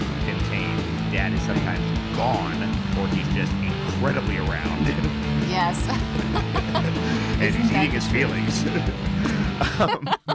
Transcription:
0.01 picked electric bass C#2, distorted electric guitar A2 E3 A3, snare, ride
0.21 picked electric bass A1, distorted electric guitar A2 E3 A3, kick, ride
0.39 picked electric bass A1, distorted electric guitar A2 E3 A3, kick, ride
0.57 picked electric bass A1, distorted electric guitar A2 E3 A3, ride
0.78 picked electric bass E2, distorted electric guitar A2 E3 A3, snare, ride
0.97 picked electric bass A1, distorted electric guitar A2 E3 A3, ride
1.15 picked electric bass A1, distorted electric guitar A2 E3 A3, kick, ride
1.36 distorted electric guitar A2 E3 A3, kick, ride
1.55 picked electric bass A1, distorted electric guitar A2 E3 A3, snare, ride
1.74 picked electric bass A1, distorted electric guitar A2 E3 A3, kick, ride
1.94 picked electric bass A1, distorted electric guitar A2 E3 A3, kick, ride
2.14 picked electric bass A1, distorted electric guitar A2 E3 A3, ride
2.32 picked electric bass A1, distorted electric guitar A2 E3 A3, snare, ride
2.53 distorted electric guitar A2 E3 A3, ride
2.73 picked electric bass B1, distorted electric guitar G2 D3 G3, kick, ride
2.92 picked electric bass E2, distorted electric guitar G2 D3 G3, kick, ride
3.10 picked electric bass D2, distorted electric guitar G2 D3 G3, snare, ride
3.29 picked electric bass B1, distorted electric guitar G2 D3 G3, kick, ride
3.49 picked electric bass B1, distorted electric guitar G2 D3 G3, kick, ride
3.68 picked electric bass B1, distorted electric guitar G2 D3 G3, ride
3.88 picked electric bass F#2, distorted electric guitar G2 D3 G3, snare, ride
4.07 picked electric bass B1, distorted electric guitar G2 D3 G3, ride
4.27 picked electric bass D2, distorted electric guitar D3 A3 D4, kick, ride
4.46 distorted electric guitar D3 A3 D4, kick, ride
4.64 picked electric bass D2, distorted electric guitar D3 A3, snare, ride
4.68 distorted electric guitar D4
4.84 picked electric bass D2, distorted electric guitar D3 A3 D4, kick, ride
5.03 picked electric bass D2, distorted electric guitar D3 A3 D4, kick, ride
5.22 picked electric bass D2, distorted electric guitar D3 A3 D4, ride
5.40 picked electric bass B1, distorted electric guitar D3 A3 D4, snare, ride
5.61 distorted electric guitar D3 A3 D4, ride
5.78 picked electric bass A1, distorted electric guitar A2 E3 A3, kick, crash
5.90 snare
5.98 picked electric bass D2, distorted electric guitar A2 E3 A3, kick, ride
6.19 picked electric bass C#2, distorted electric guitar A2 E3 A3, snare, ride
6.37 picked electric bass A1, distorted electric guitar A2 E3 A3, kick, ride
6.55 picked electric bass A1, distorted electric guitar A2 E3 A3, kick, ride
6.76 picked electric bass A1, distorted electric guitar A2 E3 A3, ride
6.95 picked electric bass E2, distorted electric guitar A2 E3 A3, snare, ride
7.14 picked electric bass A1, distorted electric guitar A2 E3 A3, ride
7.33 picked electric bass A1, distorted electric guitar A2 E3 A3, kick, ride
7.43 snare
7.51 distorted electric guitar A2 E3 A3, kick, ride
7.70 picked electric bass A1, distorted electric guitar A2 E3 A3, snare, ride
7.90 picked electric bass A1, distorted electric guitar A2 E3 A3, kick, ride
8.09 picked electric bass A1, distorted electric guitar A2 E3 A3, kick, ride
8.29 picked electric bass A1, distorted electric guitar A2 E3 A3, ride
8.47 picked electric bass A#1, distorted electric guitar A2 E3 A3, snare, ride
8.67 distorted electric guitar A2 E3 A3, ride
8.84 picked electric bass B1, distorted electric guitar G2 D3 G3, kick, ride
8.96 snare
9.05 picked electric bass E2, distorted electric guitar G2 D3 G3, kick, ride
9.24 picked electric bass D2, distorted electric guitar G2 D3 G3, snare, ride
9.43 picked electric bass B1, distorted electric guitar G2 D3 G3, kick, ride
9.62 picked electric bass B1, distorted electric guitar G2 D3 G3, kick, ride
9.81 ride

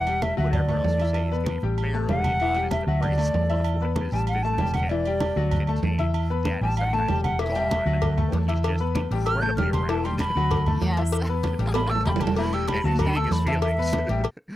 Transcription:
Already playing: fingered electric bass E1, flute F#5
0.07 grand piano G3 G4 G5, high conga, low agogo
0.22 flute E5, high conga, low timbale, low agogo
0.37 fingered electric bass D2, grand piano F#3 F#4 F#5, flute E5, high conga
0.52 flute D5, high conga, low conga, low agogo
0.68 grand piano A3 A4 A5, high conga, low conga, low agogo
0.84 fingered electric bass E2, high conga, low timbale
0.99 grand piano E4 E5 E6, low agogo
1.14 high conga, low agogo
1.32 grand piano B3 B4 B5, high conga
1.46 high conga, low timbale, low agogo
1.62 fingered electric bass A1, grand piano G3 G4 G5, high conga
1.78 high conga, low agogo
1.94 grand piano A3 A4 A5, high conga
2.09 fingered electric bass E1, grand piano G3 G4 E5, flute F#5, high conga, low timbale, low agogo
2.24 high conga, low agogo
2.40 grand piano E3 E4 E5, high conga, low agogo
2.55 grand piano G3 G4 G5, high conga, low agogo
2.71 flute E5, high conga, low timbale, low agogo
2.87 fingered electric bass D2, grand piano F#3 F#4 F#5, flute E5, high conga
3.01 flute D5, high conga, low conga, low agogo
3.18 grand piano A3 A4 A5, high conga, low agogo
3.34 fingered electric bass E2, high conga, low timbale
3.50 grand piano E4 E5 E6, low agogo
3.64 high conga, low agogo
3.81 grand piano B3 B4 B5, high conga
3.96 high conga, low timbale, low agogo
4.12 fingered electric bass A1, grand piano G3 G4 G5, flute A5, high conga
4.27 flute F#5, high conga, low agogo
4.43 grand piano A3 A4 A5, flute A5, high conga
4.58 fingered electric bass E1, grand piano G3 G4 G5, high conga, low timbale, low agogo
4.74 flute F#5, high conga, low agogo
4.89 grand piano E3 E4 E5, flute D5, high conga, low agogo
5.05 grand piano G3 G4 G5, high conga, low agogo
5.20 high conga, low timbale, low agogo
5.36 fingered electric bass D2, grand piano F#3 F#4 F#5, high conga
5.51 high conga, low conga, low agogo
5.67 grand piano A3 A4 A5, high conga, low agogo
5.83 fingered electric bass E2, high conga, low timbale
5.99 grand piano E4 E5 E6, high conga, low agogo
6.14 high conga, low agogo
6.30 grand piano B3 B4 B5, high conga
6.45 high conga, low timbale, low agogo
6.61 fingered electric bass A1, grand piano G3 G4 G5, flute A5, high conga
6.77 flute F#5, high conga, low agogo
6.93 grand piano A3 A4 A5, flute A5, high conga
7.08 fingered electric bass E1, grand piano G3 G4 G5, high conga, low timbale, low agogo
7.24 flute F#5, high conga, low agogo
7.39 grand piano E3 E4 E5, flute E5, cowbell, high conga, low agogo
7.55 grand piano G3 G4 G5, high conga, low agogo
7.71 cowbell, high conga, low timbale, low agogo
7.86 fingered electric bass D2, grand piano F#3 F#4 F#5, high conga
8.02 cowbell, high conga, low conga, low agogo
8.17 grand piano A3 A4 A5, high conga, low conga, low agogo
8.32 fingered electric bass E2, cowbell, high conga, low timbale
8.48 grand piano E4 E5 E6, cowbell, low agogo
8.64 cowbell, high conga, low agogo
8.80 grand piano B3 B4 B5, high conga
8.95 cowbell, high conga, low timbale, low agogo
9.11 fingered electric bass A1, grand piano G3 G4 G5, cowbell, high conga
9.26 flute F6, cowbell, high conga, low agogo
9.41 grand piano A3 A4 A5, flute G6, high conga
9.57 fingered electric bass E1, grand piano G3 G4 G5, flute F6, cowbell, high conga, low timbale, low agogo
9.73 flute C6, cowbell, high conga, low agogo
9.89 grand piano E3 E4 E5, flute A5, cowbell, high conga, low agogo
10.04 grand piano G3 G4 G5, flute C6, high conga, low agogo
10.19 flute B5, cowbell, high conga, low timbale, low agogo
10.35 fingered electric bass D2, grand piano F#3 F#4 F#5, high conga
10.51 cowbell, high conga, low conga, low agogo
10.66 grand piano A3 A4 A5, high conga, low conga, low agogo
10.81 fingered electric bass E2, cowbell, high conga, low timbale
10.97 grand piano E4 E5 E6, cowbell, low agogo
11.12 cowbell, high conga, low agogo
11.29 grand piano B3 B4 B5, high conga
11.43 cowbell, high conga, low timbale, low agogo
11.59 fingered electric bass A1, grand piano G3 G4 G5, cowbell, high conga
11.74 flute B5, cowbell, high conga, high timbale, low agogo
11.90 grand piano A3 A4 A5, flute E6, high conga
11.95 low timbale
12.05 fingered electric bass E1, grand piano G3 G4 G5, flute B5, cowbell, high conga, low agogo
12.16 low timbale
12.20 flute A5, cowbell, high conga, low agogo
12.27 low timbale
12.37 grand piano E3 E4 E5, flute B5, cowbell, high conga, low agogo
12.53 grand piano G3 G4 G5, flute E6, high conga, low agogo
12.68 flute B5, cowbell, high conga, low timbale, low agogo
12.84 fingered electric bass D2, grand piano F#3 F#4 F#5, flute A5, high conga
12.99 flute B5, cowbell, high conga, low conga, low agogo
13.15 grand piano A3 A4 A5, flute E6, high conga, low agogo
13.31 fingered electric bass E2, flute B5, cowbell, high conga, low timbale
13.47 grand piano E4 E5 E6, flute A5, cowbell, high conga, low agogo
13.62 flute E5, cowbell, high conga, low agogo
13.78 grand piano B3 B4 B5, high conga
13.93 cowbell, high conga, low timbale, low agogo
14.09 fingered electric bass A1, grand piano G3 G4 G5, cowbell, high conga
14.24 cowbell, high conga, low agogo

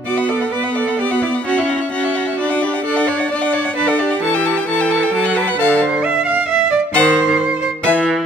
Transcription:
0.05 viola B3, cello F#4, violin D5 D6
0.18 violin F#5 B5
0.28 cello A4, violin D5 D6
0.40 violin F#5 B5
0.51 viola B3, cello B4, violin D5 D6
0.63 violin F#5 B5
0.75 cello A4, violin D5 D6
0.88 violin F#5 B5
0.98 viola B3, cello G4, violin D5 D6
1.11 cello F#4, violin F#5 B5
1.22 cello E4, violin D5 D6
1.34 violin F#5 B5
1.45 viola C#4, cello F#4, violin F#5 A#5
1.57 cello E4, violin E5 C#6
1.69 cello E4, violin F#5 A#5
1.80 violin E5 C#6
1.91 viola C#4, cello F#4, violin F#5 A#5
2.04 violin E5 C#6
2.15 violin F#5 A#5
2.27 violin E5 C#6
2.38 viola D4, violin D5 B5
2.50 violin F#5 D6
2.62 cello G4, violin D5 B5
2.74 violin F#5 D6
2.84 viola D4, cello A4, violin D5 A5
2.96 violin F#5 D6
3.07 cello C#5, violin D5 A5
3.19 violin F#5 D6
3.30 viola D4, violin D5 A5, cello D5
3.41 violin F#5 D6
3.53 cello C#5, violin D5 A5
3.64 violin F#5 D6
3.76 viola D4, cello B4, violin D5 A5
3.87 cello A4, violin F#5 D6
3.99 cello G4, violin D5 A5
4.10 violin F#5 D6
4.22 viola E3, cello A4, violin A5 C#6
4.34 cello G4, violin G5 E6
4.45 cello G4, violin A5 C#6
4.57 violin G5 E6
4.68 viola E3, cello A4, violin A5 C#6
4.80 violin G5 E6
4.91 violin A5 C#6
5.03 violin G5 E6
5.13 viola F#3, violin A5 D6
5.25 violin F#5 F#6
5.36 cello B4, violin A5 D6
5.48 violin F#5 F#6
5.58 viola D3, cello A4, violin F5 A5
5.81 cello C5
6.04 cello E5
6.26 cello F5
6.49 cello E5
6.71 cello D5
6.94 viola D#3, cello C5, violin F#5 A5
7.61 cello C5
7.83 viola E3, cello B4, violin E5 G#5

